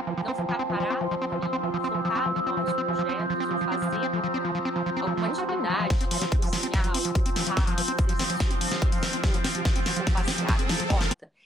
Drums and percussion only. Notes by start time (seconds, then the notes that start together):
5.90 kick, snare, closed hi-hat
6.01 closed hi-hat
6.11 open hi-hat
6.21 snare, closed hi-hat
6.32 kick, closed hi-hat
6.42 closed hi-hat
6.53 snare, open hi-hat
6.63 closed hi-hat
6.74 kick, snare, closed hi-hat
6.84 closed hi-hat
6.94 open hi-hat
7.05 closed hi-hat
7.15 kick, closed hi-hat
7.26 closed hi-hat
7.36 snare, open hi-hat
7.47 closed hi-hat
7.57 kick, snare, closed hi-hat
7.67 closed hi-hat
7.78 open hi-hat
7.88 closed hi-hat
7.99 kick, closed hi-hat
8.09 closed hi-hat
8.19 snare, open hi-hat
8.30 closed hi-hat
8.40 kick, snare, closed hi-hat
8.51 closed hi-hat
8.61 open hi-hat
8.71 snare, closed hi-hat
8.82 kick, closed hi-hat
8.92 closed hi-hat
9.03 snare, open hi-hat
9.13 closed hi-hat
9.24 kick, snare, closed hi-hat
9.34 closed hi-hat
9.44 snare, open hi-hat
9.55 closed hi-hat
9.65 kick, snare, closed hi-hat
9.76 closed hi-hat
9.86 snare, open hi-hat
9.96 closed hi-hat
10.07 kick, snare, closed hi-hat
10.17 closed hi-hat
10.28 snare, open hi-hat
10.38 closed hi-hat
10.49 kick, snare, closed hi-hat
10.59 closed hi-hat
10.69 snare, open hi-hat
10.80 closed hi-hat
10.90 kick, snare, closed hi-hat
11.01 snare, closed hi-hat
11.11 snare, open hi-hat